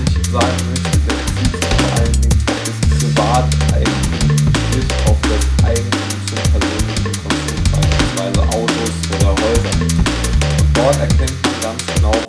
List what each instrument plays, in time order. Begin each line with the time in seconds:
0.07 upright bass F2, kick, closed hi-hat, ride
0.16 cross-stick
0.24 closed hi-hat, ride, shaker
0.41 snare, closed hi-hat, ride
0.50 snare
0.59 closed hi-hat, ride, shaker
0.76 closed hi-hat, ride
0.85 snare, closed hi-hat
0.93 upright bass C2, kick, closed hi-hat, ride, shaker
1.10 snare, closed hi-hat, ride
1.19 snare
1.27 upright bass G2, closed hi-hat, ride, shaker
1.37 snare
1.45 upright bass F2, closed hi-hat, ride
1.54 cross-stick
1.62 cross-stick, snare, closed hi-hat, ride, shaker
1.71 upright bass C2, snare, ride
1.79 snare, closed hi-hat, open hi-hat
1.88 snare, closed hi-hat
1.97 kick, cross-stick, closed hi-hat, ride, shaker
2.05 upright bass C2, closed hi-hat, ride
2.14 closed hi-hat
2.23 closed hi-hat, shaker
2.31 upright bass A2, kick, closed hi-hat, ride, shaker
2.40 closed hi-hat
2.48 snare, closed hi-hat, ride
2.57 cross-stick, snare
2.65 closed hi-hat, ride, shaker
2.83 upright bass D2, kick, closed hi-hat, crash, ride
2.92 cross-stick
3.00 closed hi-hat, ride, shaker
3.17 snare, closed hi-hat, ride
3.26 snare
3.34 closed hi-hat, ride, shaker
3.52 closed hi-hat, ride
3.61 snare, closed hi-hat
3.69 upright bass C2, kick, closed hi-hat, ride, shaker
3.86 snare, closed hi-hat, ride
3.95 snare
4.03 upright bass E2, closed hi-hat, ride, shaker
4.12 snare
4.21 upright bass D2, closed hi-hat, ride
4.30 cross-stick
4.38 closed hi-hat, ride, shaker
4.47 upright bass A1
4.55 snare, closed hi-hat, open hi-hat
4.64 snare
4.72 cross-stick, closed hi-hat, ride, shaker
4.81 upright bass C2, ride
4.90 snare, closed hi-hat, ride
4.99 snare, closed hi-hat
5.07 kick, closed hi-hat, ride, shaker
5.24 snare, closed hi-hat, ride
5.33 snare
5.41 closed hi-hat, ride, shaker
5.59 upright bass G2, kick, closed hi-hat, ride
5.68 cross-stick
5.76 closed hi-hat, ride, shaker
5.93 snare, closed hi-hat, ride
6.02 snare
6.10 closed hi-hat, ride, shaker
6.28 closed hi-hat, ride
6.37 snare, closed hi-hat
6.45 upright bass F2, kick, closed hi-hat, ride, shaker
6.62 snare, closed hi-hat, ride
6.71 snare
6.79 upright bass A2, closed hi-hat, ride, shaker
6.88 snare
6.97 upright bass G2, closed hi-hat, ride
7.05 cross-stick
7.14 closed hi-hat, ride, shaker
7.23 upright bass D2
7.31 snare, closed hi-hat, open hi-hat
7.40 snare
7.48 cross-stick, closed hi-hat, ride, shaker
7.57 upright bass F2, ride
7.65 upright bass G1, closed hi-hat, ride
7.74 closed hi-hat, shaker
7.83 kick, snare, closed hi-hat, ride, shaker
7.92 snare, ride
8.00 upright bass B2, snare, closed hi-hat, ride
8.09 ride
8.17 closed hi-hat, ride, shaker
8.34 upright bass E2, kick, closed hi-hat, ride
8.43 cross-stick
8.52 closed hi-hat, ride, shaker
8.69 snare, closed hi-hat, ride
8.78 snare
8.86 closed hi-hat, ride, shaker
9.03 closed hi-hat, ride
9.12 snare, closed hi-hat
9.20 upright bass D2, kick, closed hi-hat, ride, shaker
9.38 snare, closed hi-hat, ride
9.47 snare
9.55 upright bass G2, closed hi-hat, ride, shaker
9.64 snare
9.72 upright bass E2, closed hi-hat, ride
9.81 cross-stick
9.89 closed hi-hat, ride, shaker
9.99 upright bass A#1
10.07 snare, closed hi-hat, open hi-hat
10.16 snare
10.24 cross-stick, closed hi-hat, ride, shaker
10.33 upright bass D2, ride
10.41 snare, closed hi-hat, ride
10.50 snare, closed hi-hat
10.59 kick, closed hi-hat, ride, shaker
10.76 snare, closed hi-hat, ride
10.85 snare
10.93 closed hi-hat, ride, shaker
11.10 upright bass F2, kick, closed hi-hat, ride
11.19 cross-stick
11.28 closed hi-hat, ride, shaker
11.45 snare, closed hi-hat, ride
11.54 snare
11.62 closed hi-hat, ride, shaker
11.79 closed hi-hat, ride
11.88 snare, closed hi-hat
11.96 upright bass C2, kick, closed hi-hat, ride, shaker
12.14 snare, closed hi-hat, ride